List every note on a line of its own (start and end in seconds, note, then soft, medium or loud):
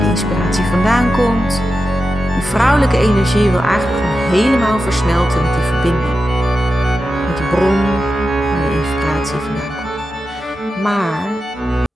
0.00 0.11 G#1 medium
0.00 0.11 G#2 medium
0.00 0.11 G#5 medium
0.12 2.39 F#1 medium
0.12 2.38 F#2 medium
0.27 0.40 C#4 medium
0.41 0.55 A4 medium
0.55 0.69 A5 loud
0.70 0.84 C#5 medium
0.85 0.99 F#5 medium
1.00 1.13 C#5 medium
1.13 1.26 A5 medium
1.27 1.40 C#3 medium
1.41 1.55 C#4 medium
1.56 1.70 A4 medium
1.71 1.84 A5 medium
1.86 1.99 C#5 medium
2.00 2.13 F#5 medium
2.14 2.27 C#5 medium
2.28 2.41 A5 medium
2.43 3.54 B1 medium
2.43 3.54 B2 loud
2.57 2.70 D4 medium
2.72 2.85 B4 medium
2.85 2.98 F#5 loud
3.01 3.13 D5 medium
3.14 3.27 F#5 medium
3.28 3.41 D5 medium
3.43 3.55 F#5 medium
3.58 4.68 C#2 loud
3.58 4.69 C#3 loud
3.72 3.84 C#4 medium
3.86 3.99 A#4 medium
4.01 4.13 A#5 loud
4.15 4.28 C#5 medium
4.29 4.41 E5 loud
4.44 4.56 C#5 medium
4.58 4.70 A#5 medium
4.71 6.94 B1 loud
4.71 6.94 B2 medium
4.85 4.98 D4 medium
4.99 5.12 B4 medium
5.14 5.27 F#5 loud
5.28 5.41 D5 medium
5.44 5.56 F#5 medium
5.56 5.69 D5 loud
5.71 5.84 F#5 medium
5.86 5.98 F#3 medium
6.00 6.12 D4 medium
6.13 6.26 B4 medium
6.28 6.40 F#5 medium
6.41 6.54 D5 medium
6.55 6.68 F#5 medium
6.70 6.83 D5 medium
6.83 6.96 F#5 medium
6.97 9.21 C#2 loud
6.97 9.21 C#3 loud
7.12 7.25 C#4 medium
7.26 7.39 G#4 medium
7.40 7.53 C#5 medium
7.54 7.67 G#4 medium
7.68 7.81 F5 loud
7.83 7.96 C#5 loud
7.97 8.10 G#4 medium
8.12 8.25 G#3 medium
8.26 8.39 C#4 medium
8.41 8.53 G#4 medium
8.54 8.67 C#5 medium
8.69 8.82 G#4 medium
8.82 8.95 F5 loud
8.97 9.10 C#5 medium
9.12 9.24 G#4 medium
9.25 9.37 D2 loud
9.25 9.37 D3 loud
9.41 9.53 A3 medium
9.54 9.67 D5 medium
9.70 9.82 F#5 medium
9.83 9.96 A4 medium
9.97 10.10 A5 loud
10.13 10.25 A4 medium
10.26 10.39 F#5 medium
10.40 10.53 D4 medium
10.56 10.68 A3 medium
10.70 10.82 D5 medium
10.83 10.96 F#5 medium
10.98 11.11 A4 medium
11.11 11.25 A5 medium
11.25 11.39 A4 medium
11.40 11.53 F#5 medium
11.54 11.86 B1 medium
11.54 11.86 B2 medium
11.69 11.82 B3 medium